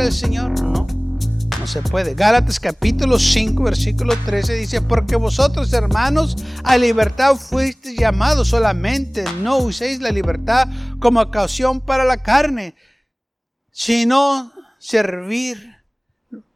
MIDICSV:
0, 0, Header, 1, 3, 480
1, 0, Start_track
1, 0, Key_signature, -1, "major"
1, 0, Tempo, 645161
1, 180, Time_signature, 4, 2, 24, 8
1, 10978, End_track
2, 0, Start_track
2, 0, Title_t, "Upright bass"
2, 0, Program_c, 0, 32
2, 81, Note_on_c, 0, 38, 82
2, 144, Note_off_c, 0, 38, 0
2, 179, Note_on_c, 0, 29, 96
2, 600, Note_off_c, 0, 29, 0
2, 659, Note_on_c, 0, 29, 80
2, 901, Note_off_c, 0, 29, 0
2, 901, Note_on_c, 0, 33, 85
2, 1678, Note_off_c, 0, 33, 0
2, 1760, Note_on_c, 0, 33, 88
2, 1824, Note_off_c, 0, 33, 0
2, 2100, Note_on_c, 0, 29, 97
2, 2521, Note_off_c, 0, 29, 0
2, 2579, Note_on_c, 0, 29, 81
2, 2821, Note_off_c, 0, 29, 0
2, 2821, Note_on_c, 0, 33, 88
2, 3536, Note_off_c, 0, 33, 0
2, 3541, Note_on_c, 0, 33, 89
2, 3677, Note_off_c, 0, 33, 0
2, 3677, Note_on_c, 0, 36, 79
2, 3742, Note_off_c, 0, 36, 0
2, 3784, Note_on_c, 0, 33, 96
2, 3948, Note_off_c, 0, 33, 0
2, 4019, Note_on_c, 0, 34, 85
2, 4440, Note_off_c, 0, 34, 0
2, 4501, Note_on_c, 0, 34, 79
2, 4738, Note_off_c, 0, 34, 0
2, 4738, Note_on_c, 0, 38, 84
2, 5517, Note_off_c, 0, 38, 0
2, 5596, Note_on_c, 0, 38, 86
2, 5662, Note_off_c, 0, 38, 0
2, 5939, Note_on_c, 0, 34, 91
2, 6360, Note_off_c, 0, 34, 0
2, 6417, Note_on_c, 0, 34, 74
2, 6658, Note_off_c, 0, 34, 0
2, 6658, Note_on_c, 0, 38, 78
2, 7437, Note_off_c, 0, 38, 0
2, 7617, Note_on_c, 0, 29, 80
2, 9269, Note_off_c, 0, 29, 0
2, 10978, End_track
3, 0, Start_track
3, 0, Title_t, "Drums"
3, 78, Note_on_c, 9, 82, 42
3, 153, Note_off_c, 9, 82, 0
3, 179, Note_on_c, 9, 36, 107
3, 181, Note_on_c, 9, 82, 32
3, 253, Note_off_c, 9, 36, 0
3, 255, Note_off_c, 9, 82, 0
3, 421, Note_on_c, 9, 82, 78
3, 496, Note_off_c, 9, 82, 0
3, 556, Note_on_c, 9, 36, 99
3, 560, Note_on_c, 9, 82, 47
3, 631, Note_off_c, 9, 36, 0
3, 634, Note_off_c, 9, 82, 0
3, 661, Note_on_c, 9, 82, 32
3, 736, Note_off_c, 9, 82, 0
3, 901, Note_on_c, 9, 82, 76
3, 976, Note_off_c, 9, 82, 0
3, 1042, Note_on_c, 9, 82, 42
3, 1116, Note_off_c, 9, 82, 0
3, 1139, Note_on_c, 9, 36, 60
3, 1139, Note_on_c, 9, 39, 73
3, 1142, Note_on_c, 9, 82, 30
3, 1213, Note_off_c, 9, 36, 0
3, 1213, Note_off_c, 9, 39, 0
3, 1216, Note_off_c, 9, 82, 0
3, 1379, Note_on_c, 9, 36, 101
3, 1382, Note_on_c, 9, 82, 74
3, 1453, Note_off_c, 9, 36, 0
3, 1456, Note_off_c, 9, 82, 0
3, 1519, Note_on_c, 9, 82, 42
3, 1594, Note_off_c, 9, 82, 0
3, 1619, Note_on_c, 9, 82, 34
3, 1694, Note_off_c, 9, 82, 0
3, 1861, Note_on_c, 9, 82, 67
3, 1936, Note_off_c, 9, 82, 0
3, 2000, Note_on_c, 9, 82, 44
3, 2074, Note_off_c, 9, 82, 0
3, 2099, Note_on_c, 9, 36, 116
3, 2103, Note_on_c, 9, 82, 33
3, 2174, Note_off_c, 9, 36, 0
3, 2178, Note_off_c, 9, 82, 0
3, 2343, Note_on_c, 9, 82, 78
3, 2418, Note_off_c, 9, 82, 0
3, 2482, Note_on_c, 9, 82, 49
3, 2556, Note_off_c, 9, 82, 0
3, 2584, Note_on_c, 9, 82, 31
3, 2658, Note_off_c, 9, 82, 0
3, 2825, Note_on_c, 9, 82, 74
3, 2899, Note_off_c, 9, 82, 0
3, 2961, Note_on_c, 9, 82, 43
3, 3036, Note_off_c, 9, 82, 0
3, 3061, Note_on_c, 9, 39, 71
3, 3064, Note_on_c, 9, 82, 30
3, 3136, Note_off_c, 9, 39, 0
3, 3139, Note_off_c, 9, 82, 0
3, 3299, Note_on_c, 9, 36, 96
3, 3306, Note_on_c, 9, 82, 79
3, 3374, Note_off_c, 9, 36, 0
3, 3380, Note_off_c, 9, 82, 0
3, 3443, Note_on_c, 9, 82, 46
3, 3518, Note_off_c, 9, 82, 0
3, 3544, Note_on_c, 9, 82, 33
3, 3618, Note_off_c, 9, 82, 0
3, 3677, Note_on_c, 9, 36, 99
3, 3751, Note_off_c, 9, 36, 0
3, 3783, Note_on_c, 9, 82, 70
3, 3858, Note_off_c, 9, 82, 0
3, 3922, Note_on_c, 9, 82, 43
3, 3996, Note_off_c, 9, 82, 0
3, 4019, Note_on_c, 9, 36, 110
3, 4024, Note_on_c, 9, 82, 33
3, 4093, Note_off_c, 9, 36, 0
3, 4098, Note_off_c, 9, 82, 0
3, 4263, Note_on_c, 9, 82, 77
3, 4338, Note_off_c, 9, 82, 0
3, 4397, Note_on_c, 9, 36, 98
3, 4402, Note_on_c, 9, 82, 45
3, 4471, Note_off_c, 9, 36, 0
3, 4477, Note_off_c, 9, 82, 0
3, 4502, Note_on_c, 9, 82, 32
3, 4576, Note_off_c, 9, 82, 0
3, 4743, Note_on_c, 9, 82, 77
3, 4817, Note_off_c, 9, 82, 0
3, 4882, Note_on_c, 9, 82, 43
3, 4956, Note_off_c, 9, 82, 0
3, 4979, Note_on_c, 9, 36, 60
3, 4982, Note_on_c, 9, 39, 70
3, 4986, Note_on_c, 9, 82, 30
3, 5053, Note_off_c, 9, 36, 0
3, 5057, Note_off_c, 9, 39, 0
3, 5060, Note_off_c, 9, 82, 0
3, 5219, Note_on_c, 9, 36, 100
3, 5225, Note_on_c, 9, 82, 76
3, 5293, Note_off_c, 9, 36, 0
3, 5300, Note_off_c, 9, 82, 0
3, 5362, Note_on_c, 9, 82, 44
3, 5437, Note_off_c, 9, 82, 0
3, 5463, Note_on_c, 9, 82, 33
3, 5537, Note_off_c, 9, 82, 0
3, 5701, Note_on_c, 9, 82, 68
3, 5776, Note_off_c, 9, 82, 0
3, 5839, Note_on_c, 9, 82, 43
3, 5913, Note_off_c, 9, 82, 0
3, 5938, Note_on_c, 9, 36, 109
3, 5941, Note_on_c, 9, 82, 31
3, 6013, Note_off_c, 9, 36, 0
3, 6016, Note_off_c, 9, 82, 0
3, 6181, Note_on_c, 9, 82, 74
3, 6256, Note_off_c, 9, 82, 0
3, 6319, Note_on_c, 9, 82, 44
3, 6394, Note_off_c, 9, 82, 0
3, 6421, Note_on_c, 9, 82, 31
3, 6496, Note_off_c, 9, 82, 0
3, 6662, Note_on_c, 9, 82, 69
3, 6737, Note_off_c, 9, 82, 0
3, 6802, Note_on_c, 9, 82, 39
3, 6876, Note_off_c, 9, 82, 0
3, 6899, Note_on_c, 9, 39, 63
3, 6902, Note_on_c, 9, 82, 30
3, 6973, Note_off_c, 9, 39, 0
3, 6976, Note_off_c, 9, 82, 0
3, 7137, Note_on_c, 9, 36, 91
3, 7141, Note_on_c, 9, 82, 75
3, 7212, Note_off_c, 9, 36, 0
3, 7216, Note_off_c, 9, 82, 0
3, 7281, Note_on_c, 9, 82, 41
3, 7355, Note_off_c, 9, 82, 0
3, 7383, Note_on_c, 9, 82, 31
3, 7457, Note_off_c, 9, 82, 0
3, 7515, Note_on_c, 9, 36, 92
3, 7590, Note_off_c, 9, 36, 0
3, 7617, Note_on_c, 9, 36, 99
3, 7691, Note_off_c, 9, 36, 0
3, 10978, End_track
0, 0, End_of_file